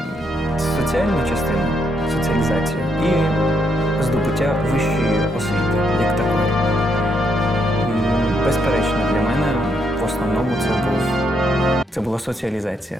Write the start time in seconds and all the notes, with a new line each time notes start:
0.09 D#1 D#2 D#3 G3 A#3 D#5
0.53 D5
0.98 C5
1.84 A#4
2.72 G#1 G#2 D#3 G3 C4 C5
4.01 G#4
4.44 G4
4.88 G5
5.30 G#1 G#2 F3 A#3 F4 F5
5.74 D#5
6.17 D5
7.02 D5
7.86 G1 G2 G3 A#3 D#4 D#5
9.15 C5
9.57 A#4
10.42 C2 C3 F3 A3 F4 G5
10.86 F5
11.28 D#5